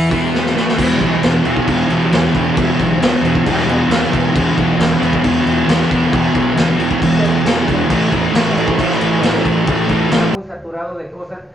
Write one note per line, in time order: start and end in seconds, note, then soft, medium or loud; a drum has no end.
0.00 0.10 E4 loud
0.09 0.53 E1 medium
0.09 0.54 E2 medium
0.09 0.55 E3 loud
0.09 kick loud
0.09 open hi-hat medium
0.35 snare medium
0.46 snare medium
0.54 0.77 A1 medium
0.54 0.77 A2 medium
0.54 0.78 A3 medium
0.54 snare medium
0.69 snare medium
0.76 0.92 E1 medium
0.76 1.21 E2 medium
0.76 1.01 B2 loud
0.76 kick loud
0.76 crash loud
0.76 crash medium
0.80 0.98 E3 medium
0.98 1.15 B1 medium
0.98 1.26 E3 medium
0.98 kick medium
0.98 crash medium
1.03 1.23 B2 medium
1.22 1.38 E1 loud
1.22 1.47 E2 medium
1.22 1.44 B2 medium
1.22 snare loud
1.22 crash medium
1.26 1.42 E3 medium
1.43 1.60 E1 medium
1.43 1.67 B2 medium
1.43 1.70 E3 medium
1.43 crash medium
1.47 1.65 E2 medium
1.57 kick medium
1.66 1.82 E1 medium
1.66 2.11 E2 medium
1.66 1.91 B2 medium
1.66 kick loud
1.66 crash medium
1.70 1.88 E3 medium
1.88 2.04 E1 medium
1.88 2.15 E3 medium
1.88 crash medium
1.93 2.12 B2 medium
2.11 2.26 E1 loud
2.11 2.55 E2 medium
2.11 2.36 B2 loud
2.11 snare loud
2.11 crash medium
2.15 2.33 E3 loud
2.24 snare soft
2.33 2.49 E1 medium
2.33 2.57 B2 medium
2.33 2.59 E3 medium
2.33 kick medium
2.33 crash medium
2.55 2.71 E1 medium
2.55 2.99 E2 medium
2.55 2.81 B2 loud
2.55 kick loud
2.55 crash medium
2.59 2.77 E3 loud
2.77 2.94 B1 medium
2.77 3.03 E3 medium
2.77 kick medium
2.77 crash medium
2.82 3.00 B2 medium
2.99 3.14 E1 medium
2.99 3.26 E2 medium
2.99 3.23 B2 medium
2.99 snare loud
2.99 crash medium
3.04 3.21 E3 medium
3.21 3.37 E1 medium
3.21 3.45 B2 medium
3.21 3.47 E3 loud
3.21 crash medium
3.26 3.43 E2 medium
3.35 kick medium
3.43 3.61 E1 medium
3.43 3.88 E2 medium
3.43 3.70 B2 medium
3.43 kick loud
3.43 crash medium
3.48 3.66 E3 medium
3.59 snare soft
3.67 3.81 E1 medium
3.67 3.92 E3 medium
3.67 crash medium
3.71 3.90 B2 medium
3.88 4.03 E1 loud
3.88 4.33 E2 loud
3.88 4.13 B2 loud
3.88 snare loud
3.88 crash medium
3.92 4.10 E3 loud
4.03 snare soft
4.10 4.27 E1 medium
4.10 4.37 E3 medium
4.10 kick medium
4.10 crash medium
4.14 4.34 B2 medium
4.33 4.50 E1 medium
4.33 4.77 E2 medium
4.33 4.59 B2 loud
4.33 kick loud
4.33 crash loud
4.37 4.55 E3 loud
4.55 4.72 B1 loud
4.55 4.81 E3 medium
4.55 kick medium
4.55 crash medium
4.60 4.78 B2 medium
4.77 4.93 E1 loud
4.77 5.03 E2 medium
4.77 5.00 B2 medium
4.77 crash medium
4.81 4.99 E3 medium
4.81 snare loud
4.99 5.16 E1 loud
4.99 5.23 B2 medium
4.99 5.26 E3 loud
4.99 crash medium
5.03 5.21 E2 medium
5.13 kick medium
5.22 5.38 E1 loud
5.22 5.65 E2 medium
5.22 5.47 B2 medium
5.22 kick loud
5.22 crash medium
5.26 5.44 E3 medium
5.44 5.60 E1 medium
5.44 5.70 E3 medium
5.44 crash medium
5.48 5.67 B2 medium
5.66 5.82 E1 medium
5.66 6.09 E2 loud
5.66 5.91 B2 loud
5.66 snare loud
5.66 crash medium
5.70 5.87 E3 loud
5.81 snare soft
5.87 6.05 E1 medium
5.87 6.14 E3 medium
5.87 kick medium
5.87 crash medium
5.92 6.11 B2 medium
6.10 6.27 E1 medium
6.10 6.53 E2 medium
6.10 6.36 B2 medium
6.10 kick loud
6.10 crash medium
6.15 6.33 E3 loud
6.33 6.49 B1 medium
6.33 6.59 E3 medium
6.33 kick medium
6.33 crash medium
6.37 6.56 B2 medium
6.54 6.72 E1 medium
6.54 6.80 E2 medium
6.54 6.78 B2 medium
6.54 snare loud
6.54 crash medium
6.59 6.76 E3 medium
6.77 6.94 E1 medium
6.77 7.00 B2 medium
6.77 7.03 E3 loud
6.77 crash medium
6.81 6.98 E2 medium
6.91 kick medium
6.99 7.16 E1 medium
6.99 7.42 E2 medium
6.99 7.26 B2 medium
6.99 kick loud
6.99 crash medium
7.04 7.22 E3 medium
7.22 7.37 E1 medium
7.22 7.47 E3 medium
7.22 crash medium
7.27 7.44 B2 medium
7.43 7.59 E1 medium
7.43 7.87 E2 medium
7.43 7.69 B2 loud
7.43 crash medium
7.47 7.65 E3 medium
7.47 snare loud
7.66 7.82 E1 medium
7.66 7.89 E3 medium
7.66 kick medium
7.66 crash medium
7.70 7.87 B2 medium
7.87 8.05 A1 medium
7.87 8.32 A2 medium
7.87 8.15 E3 loud
7.87 kick loud
7.87 crash medium
7.92 8.10 A3 loud
8.10 8.26 E2 medium
8.10 8.37 A3 medium
8.10 kick medium
8.10 crash medium
8.15 8.34 E3 medium
8.32 8.49 A1 loud
8.32 8.57 A2 medium
8.32 8.56 E3 medium
8.32 snare loud
8.32 crash medium
8.37 8.54 A3 medium
8.54 8.71 A1 loud
8.54 8.77 E3 medium
8.54 8.80 A3 medium
8.54 crash medium
8.59 8.74 A2 medium
8.68 kick medium
8.76 8.93 A1 loud
8.76 9.19 A2 medium
8.76 9.01 E3 medium
8.76 kick loud
8.76 crash medium
8.80 8.98 A3 medium
8.91 snare soft
8.98 9.15 A1 medium
8.98 9.24 A3 medium
8.98 crash medium
9.02 9.21 E3 medium
9.20 9.37 A1 loud
9.20 9.64 A2 medium
9.20 9.46 E3 loud
9.20 snare loud
9.20 crash medium
9.25 9.42 A3 loud
9.36 snare soft
9.42 9.59 A1 medium
9.42 9.69 A3 medium
9.42 kick medium
9.42 crash medium
9.47 9.67 E3 medium
9.65 9.82 A1 medium
9.65 10.08 A2 medium
9.65 9.91 E3 medium
9.65 kick loud
9.65 crash medium
9.70 9.88 A3 loud
9.88 10.04 E2 medium
9.88 10.13 A3 medium
9.88 kick medium
9.88 crash medium
9.92 10.10 E3 medium
10.09 10.26 A1 loud
10.09 10.35 A2 medium
10.09 10.33 E3 medium
10.09 snare loud
10.09 crash medium
10.13 10.31 A3 medium
10.32 10.35 A3 medium